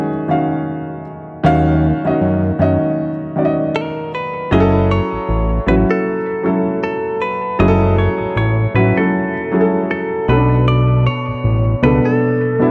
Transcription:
Already playing: D#3 C#4 F#4 G#4 D#5
0.28 D#3 C#4 F#4 F5
1.44 D#2 D#3 C#4 F#4 F5
2.05 F#2 D#3 C#4 F#4 D#5
2.21 F#2
2.59 F#2 D#3 C#4 F#4 D#5
3.36 D#3 C#4 F#4 D5
3.45 D#5
3.76 A#4
4.15 B4
4.51 F#1 F#3 C#4 E4 G#4 D#5
4.60 A4
4.91 C#5
5.13 A1
5.29 A1
5.66 A1 F#3 C#4 E4 F#4 B4
5.91 A4
6.43 F#3 C#4 E4 A4
6.84 A4
7.22 B4
7.59 F#1 F#3 C#4 E4 G#4 D#5
7.68 A4
7.98 C#5
8.20 A1
8.36 A1 C#5
8.75 A1 F#3 C#4 E4 F#4 B4
8.97 F#3 C#4 E4 A4
9.52 F#3 C#4 E4 G#4
9.61 A4
9.91 A4
10.28 B1 B2 B3 C#4 A4 B4
10.37 D4
10.68 D5
11.07 C#5
11.28 A1
11.44 A1
11.83 C#2 B2 B3 D4 A4 B4
12.05 A4
12.59 B2 B3 D4 E4

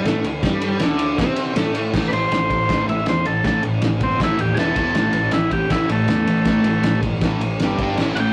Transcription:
0.05 A2 A3, snare, ride
0.24 D2 D3, ride
0.43 G2 G3, kick, snare, ride
0.62 ride
0.80 D2 D3, snare, ride
0.99 ride
1.18 C3 C4, kick, snare, ride
1.36 ride
1.56 A2 A3, snare, ride
1.75 ride
1.94 A1 A2 E3 A3, kick, snare, crash
2.08 B4
2.12 A1 A2 E3 C5, ride
2.31 A1 A2 E3, snare, ride
2.50 A2 E3, kick, ride
2.69 A1 A2 E3 A3, kick, snare, ride
2.88 A1 A2 E3 E5, ride
3.06 E2 A2 E3 C5, snare, ride
3.25 A1 A2 E3 A4, ride
3.44 A1 A2 E3 A3 A4, kick, snare, ride
3.63 A1 A2 E3, ride
3.82 A1 A2 E3, snare, ride
4.00 G1 A2 E3 C4, kick, ride
4.20 A1 A2 E3 A3 E4, kick, snare, ride
4.39 D#2 A2 E3 G4, ride
4.55 E1 E3 B3 G#4, snare, ride
4.59 E4 A4
4.76 E1 E3 B3 E4, kick, ride
4.94 A1 A2 E3 A3, snare, ride
5.13 A1 A2 E3, ride
5.31 A1 A2 E3 E4, snare, ride
5.51 A2 E3 G4, kick, ride
5.70 A1 A2 E3 A3 E4, kick, snare, ride
5.88 A1 A2 E3 A3, ride
6.07 E2 A2 E3, snare, ride
6.26 A1 A2 E3, ride
6.45 A1 A2 E3 A3, kick, snare, ride
6.63 A1 A2 E3, ride
6.82 A1 A2 E3, snare, ride
7.03 G1 A2 E3, kick, ride
7.21 A1 A2 E3, kick, snare, ride
7.25 A3
7.39 A1 A2 E3, ride
7.59 G1 G3, snare, ride
7.63 D4 G4
7.79 G1 G3 D4, kick, ride
7.83 G4
7.97 A1 A3, snare, crash
8.02 C#4 E4
8.15 A1 F#5, ride
8.20 A3 C#4 G5

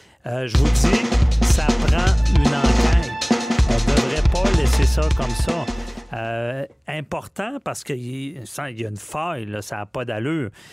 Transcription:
0.55 A1 A5, kick, closed hi-hat
0.64 snare
0.75 closed hi-hat
0.84 E1, snare
0.93 snare, closed hi-hat
1.03 snare
1.12 A1, snare, closed hi-hat
1.22 kick
1.31 closed hi-hat
1.41 snare
1.50 E1, kick, open hi-hat
1.60 closed hi-hat
1.69 snare, closed hi-hat
1.79 snare
1.88 kick, closed hi-hat
1.97 snare
2.07 A1, kick, closed hi-hat
2.17 closed hi-hat
2.25 closed hi-hat
2.35 E1, kick
2.45 snare, closed hi-hat
2.56 snare
2.64 A1, snare, closed hi-hat
2.69 snare, closed hi-hat
2.74 snare, closed hi-hat
2.78 snare, closed hi-hat
2.83 snare, closed hi-hat
2.93 kick
3.03 closed hi-hat
3.21 closed hi-hat
3.31 snare
3.40 closed hi-hat
3.50 snare
3.59 E1, kick, closed hi-hat
3.69 snare
3.78 closed hi-hat
3.87 B1, snare, closed hi-hat
3.97 snare, closed hi-hat
4.08 snare
4.16 E1, closed hi-hat
4.25 kick
4.35 closed hi-hat
4.44 snare
4.54 B1, kick, closed hi-hat, open hi-hat
4.64 snare
4.73 snare, closed hi-hat
4.82 kick, closed hi-hat
4.92 closed hi-hat
5.02 closed hi-hat
5.10 E1, kick, closed hi-hat
5.21 snare
5.29 closed hi-hat
5.39 B1, kick, closed hi-hat
5.49 snare, closed hi-hat
5.58 snare
5.67 E1, snare, closed hi-hat
5.78 snare
5.87 snare, closed hi-hat
5.97 snare, closed hi-hat
6.06 snare, closed hi-hat
6.16 snare, closed hi-hat
6.25 B1, snare, closed hi-hat
6.34 snare, closed hi-hat
6.43 G1, snare, closed hi-hat
6.53 B1, snare, closed hi-hat

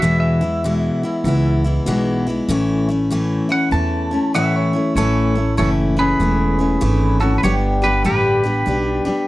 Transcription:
0.00 E2 B2 E3 G#3 B3 E4 E5
0.20 E5
0.41 E3 G#3 B3 E4
0.64 E2 B2 E3 G#3 B3 E4
1.03 E3 G#3 B3 E4
1.24 C#2 E3 G#3 B3 E4
1.64 E3 G#3 B3 E4
1.86 B1 E2 B2 E3 G#3 B3 E4
2.27 E3 G#3 B3 E4
2.48 A1 A2 E3 A3 C#4 E4
2.88 A3 C#4 E4
3.10 A2 E3 A3 C#4 E4
3.49 A3 C#4 E4 F#5
3.71 E2 E3 A3 C#4 E4 A5
4.11 A3 C#4 E4
4.34 A2 E3 A3 C#4 E4 C#5 E5 F#5
4.56 C#5
4.73 A3 C#4 E4
4.95 A1 A2 E3 A3 C#4 E4 A4 C#5
5.35 A3 C#4 E4
5.57 F#1 A2 E3 A3 C#4 E4 A4 C#5
5.97 A3 C#4 E4 G#4 B4
6.19 E1 E3 A3 C#4 E4
6.59 A3 C#4 E4
6.81 G#1 E3 A3 C#4 E4
7.20 A3 C#4 E4 F#4 A4
7.38 B4
7.43 G1 G2 D3 G3 B3 D4 G4 C#5
7.82 G3 B3 D4 G4 B4
8.04 A1 G2 D3 G3 B3 D4 G4 B4
8.43 G3 B3 D4 G4
8.66 B1 G3 B3 D4 G4
9.05 G3 B3 D4 G4, muted upright bass stroke

